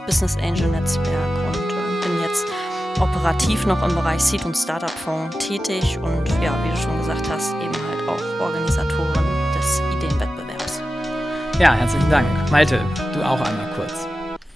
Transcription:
Already playing: C#3 B3 D#4 F#4 C#5 F#5 B5 D#6
0.11 G1, kick, closed hi-hat
0.55 F#3 E4 B4 G#5 E6, kick, closed hi-hat
0.59 F#1 B3 G#4 B4
1.05 closed hi-hat
1.54 G#4, muted fingered electric bass stroke, closed hi-hat
2.02 clap, closed hi-hat
2.47 closed hi-hat
2.52 F#4
2.95 C#2, kick, closed hi-hat
3.41 A#3 C4 C5 F5 G5 D6, kick, closed hi-hat
3.45 C2 D4 F4
3.90 closed hi-hat
4.38 muted fingered electric bass stroke, closed hi-hat
4.88 clap, closed hi-hat
5.32 D4 G4, closed hi-hat
5.59 E4 A4
5.81 B1 F4 A#4, kick, closed hi-hat
6.06 A4 D5
6.26 A#2 G#3, kick, closed hi-hat
6.30 A#1 C4 D#4 F4 A#5 D#6
6.76 G4, closed hi-hat
7.24 muted fingered electric bass stroke, closed hi-hat
7.73 G#4, clap, closed hi-hat
8.18 A#4, closed hi-hat
8.68 D2, kick, closed hi-hat
9.12 C#2 C#3 B3 C#5 F#5 B5, kick, closed hi-hat
9.18 F4 D#5
9.26 F#4
9.62 closed hi-hat
10.10 muted fingered electric bass stroke, kick, closed hi-hat
10.59 D#4, clap, closed hi-hat
11.04 closed hi-hat
11.53 G1 E4, kick, closed hi-hat
11.97 E3 F#3 B4 G#5 E6, kick, closed hi-hat
12.02 F#1 G#4 A#4
12.11 B4
12.47 F#4, closed hi-hat
12.96 D#4, muted fingered electric bass stroke, closed hi-hat
13.45 clap, closed hi-hat
13.89 closed hi-hat
13.93 E4

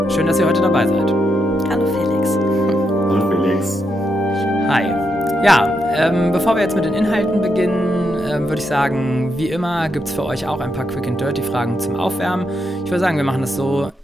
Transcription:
Already playing: G2
0.04 C4 D#4 G4 C5
0.53 F4
0.99 G4 A#4
1.48 A#4
1.93 C4 D#4 A4 C5
2.40 G4
2.87 G2 A#3 D4 D5
3.38 C4
3.89 A#3 D4 G4 G5
4.39 A3
4.88 D#2 A#3 F5
5.95 C2 C4 D#4 A4 D#5
6.51 G3
7.08 A3 D#4
7.67 F4 D5
8.32 D2 A3 F#4 A4 C5
9.73 G2 A#3 D4 G4

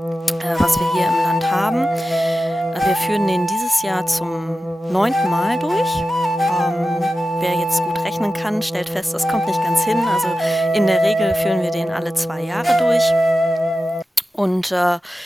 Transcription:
Already playing: E3
0.56 B5
0.95 A5
1.42 G5
1.72 F5
2.10 E5
2.50 F5
2.78 G5
2.95 A5
3.78 E3
5.10 G5
5.26 A5
5.68 A5
6.10 B5
6.25 A5
6.38 G5
6.49 A5
6.60 G5
6.71 F5
6.84 G5
7.01 G5
7.16 A5
9.01 E3
9.21 G5
9.45 A5
10.04 B5
10.23 A5
10.40 E5
12.65 F5
12.79 E5

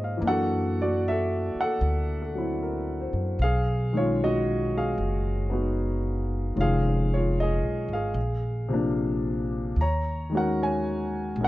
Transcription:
Already playing: G#2 D#3 G#3 A#3 C#4 D#4 F4 G#4 A#4 C5 C#5 D#5 F5
0.04 F5
0.17 E3 A#3
0.22 F#2 D4
0.27 F#4 A4 F#5
0.82 F#4 D5
1.08 A4 E5
1.55 muted upright bass stroke
1.61 A4 F#5
1.81 D2
2.22 A4
2.35 F#3 C4 E4
2.63 A#4
3.01 C5
3.13 F#2
3.39 B1 F5
3.44 G#4
3.93 D#3 G#3 C#4
3.97 F4 C#5 F5
4.24 F#4 D#5
4.77 G#4 F5
4.98 F#1
5.50 B3 D#4 F#4
6.56 F1 D#3 G#3 C#4 F4
6.61 G#4 F5
7.14 F4 C#5
7.40 G#4 D#5
7.62 B1
7.88 G#1
7.93 G#4 F5
8.14 A#1
8.69 C3 F3 A#3
8.74 D4
9.76 D#2
9.81 C#5 A#5
10.30 D#3 G#3
10.34 C#4 F#4 A#4 F#5
10.62 C#5 G#5
11.36 A#1 G#3 C4
11.40 D#4 A#4 F#5

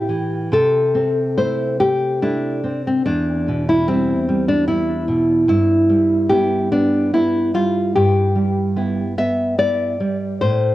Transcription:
Already playing: A2 G4
0.09 E3
0.52 C3 A4
0.95 C4
1.38 A3 E4 C5
1.80 A3 G4
2.22 A3 D4 E4
2.64 C4
2.87 C4
3.06 E2 D4
3.48 B2
3.69 E4
3.88 G3 C4 E4
4.29 G3
4.48 D4
4.68 G3 E4
5.08 B2
5.48 G2 E4
5.89 G3
6.29 B3 E4 G4
6.72 B3 D4
7.13 B3 E4
7.54 G3 F4
7.96 G2 G4
8.36 G3
8.76 B3 E4
9.18 B3 E5
9.58 B3 E4 D5
10.00 G3
10.41 A2 C5

